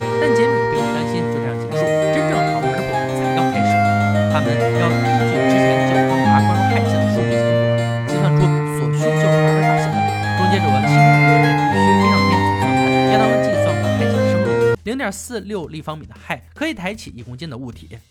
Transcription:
Already playing: harpsichord A#2 A#3 D#4 G4, cello A#2, flute G4, violin A#4
0.75 harpsichord A#3 D4 F4
0.80 harpsichord A#2, cello A#2
1.72 harpsichord D#3, cello D#3, flute D#5, violin D#5
1.87 harpsichord D#5
2.02 harpsichord G4
2.17 harpsichord F4
2.31 harpsichord G4, flute F5, violin F5
2.47 harpsichord D#4
2.62 harpsichord C3, cello C3, flute G5, violin G5
2.78 harpsichord C5
2.92 harpsichord D#4, flute G#5, violin G#5
3.09 harpsichord D4
3.23 harpsichord D#4, flute G5, violin G5
3.39 harpsichord C4
3.53 cello G#2, harpsichord G#2, flute F5, violin F5
3.70 harpsichord C5
3.85 harpsichord D#4
4.00 harpsichord D4
4.14 harpsichord D#4, flute D#5, violin D#5
4.31 harpsichord C4
4.44 cello A#2, harpsichord A#2, flute D5, violin D5
4.60 harpsichord A#4, violin F5, flute F5
4.75 harpsichord D4, flute D#5, violin D#5
4.90 harpsichord C4, flute F5, violin F5
5.04 harpsichord D4, flute G5, violin G5
5.19 harpsichord A#3, flute F5, violin F5
5.34 cello C3, harpsichord C3, flute D#5, violin D#5
5.50 harpsichord C5
5.65 harpsichord D#4
5.80 harpsichord D4
5.94 harpsichord D#4, flute G5, violin G5
6.09 harpsichord C4, flute A#5, violin A#5
6.24 harpsichord G#2, cello G#2, flute G#5, violin G#5
6.39 harpsichord G#4
6.54 harpsichord C4, flute G5, violin G5
6.70 harpsichord A#3, violin F5, flute F5
6.85 harpsichord C4, flute D#5, violin D#5
7.01 harpsichord G#3
7.15 cello A#2, harpsichord A#2, flute D5, violin D5
7.32 harpsichord F4
7.78 harpsichord F4
8.09 cello D3, harpsichord D3 F4
8.40 harpsichord F4
9.01 cello D#3, harpsichord D#3, flute D#5, violin D#5
9.17 harpsichord D#5
9.32 harpsichord A#4
9.48 harpsichord G#4
9.62 harpsichord A#4, flute F5, violin F5
9.77 harpsichord D#4, violin G#5, flute G#5
9.92 harpsichord G#2, cello G#2, flute G5, violin G5
10.08 harpsichord G#4
10.23 harpsichord D#4, flute G#5, violin G#5
10.38 harpsichord D4
10.53 harpsichord D#4, flute G5, violin G5
10.68 harpsichord G#3
10.83 harpsichord D3, cello D3, flute F5, violin F5
10.98 harpsichord D5
11.14 harpsichord C5
11.28 harpsichord A#4
11.43 harpsichord C5, flute G#5, violin G#5
11.58 harpsichord D4
11.72 cello G2, harpsichord G2, violin A#5, flute A#5
11.87 harpsichord G4
12.02 harpsichord D4, violin C6, flute C6
12.17 harpsichord C4
12.32 harpsichord D4, violin A#5, flute A#5
12.62 harpsichord C3, cello C3, violin G5, flute G5
12.77 harpsichord G4
12.92 harpsichord D#4
13.07 harpsichord D4
13.23 harpsichord D#4, flute D#5, violin D#5
13.53 harpsichord G#2, cello G#2, flute D5, violin D5
13.68 harpsichord F4
13.83 harpsichord C4, flute D#5, violin D#5
13.99 harpsichord A#3, flute D5, violin D5
14.14 harpsichord C4, flute C5, violin C5
14.45 harpsichord A#2, cello A#2, flute A#4, violin A#4
14.61 harpsichord A#4

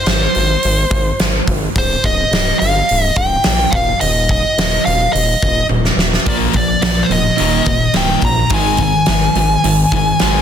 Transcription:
Already playing: lead electric guitar C5
0.06 analog synth bass G#1, snare, open hi-hat
0.35 analog synth bass G#1, open hi-hat
0.63 analog synth bass G#1, open hi-hat
0.91 analog synth bass G#1, kick, open hi-hat
1.19 analog synth bass G#1, snare, open hi-hat
1.47 analog synth bass G#1, kick, open hi-hat
1.76 analog synth bass C1, lead electric guitar C5, kick, open hi-hat
2.04 analog synth bass C1, lead electric guitar D#5, kick, open hi-hat
2.31 analog synth bass C1, snare, open hi-hat
2.59 analog synth bass G1, lead electric guitar F5, open hi-hat
2.89 analog synth bass C1, open hi-hat
3.05 lead electric guitar D#5
3.16 analog synth bass C1, lead electric guitar G5, kick, open hi-hat
3.44 analog synth bass A#1, snare, open hi-hat
3.71 analog synth bass D#1, lead electric guitar F5, kick, open hi-hat
4.01 analog synth bass D#1, lead electric guitar D#5, open hi-hat
4.29 lead electric guitar D#5, kick, open hi-hat
4.58 analog synth bass D#1, snare, open hi-hat
4.85 analog synth bass D#1, lead electric guitar F5, open hi-hat
5.13 analog synth bass D#1, lead electric guitar D#5, open hi-hat
5.42 analog synth bass D#1, kick, open hi-hat
5.69 analog synth bass D#1, high tom
5.85 snare
5.97 analog synth bass D#1, snare
6.13 snare
6.26 analog synth bass A#1, distorted electric guitar A#2 F3 A#3, lead electric guitar D5, kick, open hi-hat
6.53 analog synth bass A#1, distorted electric guitar A#2 F3, lead electric guitar D5, kick, open hi-hat
6.82 analog synth bass A#1, distorted electric guitar A#2 F3, lead electric guitar D5, snare, open hi-hat
7.03 lead electric guitar C5
7.10 analog synth bass D1, distorted electric guitar A#2 F3, lead electric guitar D#5, open hi-hat
7.38 analog synth bass D#1, distorted electric guitar D#2 A#2 D#3, open hi-hat
7.66 analog synth bass D#1, distorted electric guitar D#2 A#2, kick, open hi-hat
7.94 analog synth bass C1, distorted electric guitar D#2 A#2 D#3, lead electric guitar G5, snare, open hi-hat
8.21 analog synth bass A#1, distorted electric guitar D#2 A#2, lead electric guitar A#5, kick, open hi-hat
8.49 analog synth bass G#1, distorted electric guitar G#2 D#3 G#3, lead electric guitar G#5, kick, open hi-hat
8.77 distorted electric guitar G#2 D#3, kick, open hi-hat
8.83 lead electric guitar G#5
9.06 analog synth bass G#1, distorted electric guitar G#2 D#3, snare, open hi-hat
9.35 analog synth bass G#1, distorted electric guitar G#2 D#3, open hi-hat
9.64 analog synth bass G#1, distorted electric guitar G#2 D#3, open hi-hat
9.92 analog synth bass G#1, distorted electric guitar G#2 D#3, kick, open hi-hat
10.19 analog synth bass G#1, distorted electric guitar G#2 D#3 G#3, snare, open hi-hat

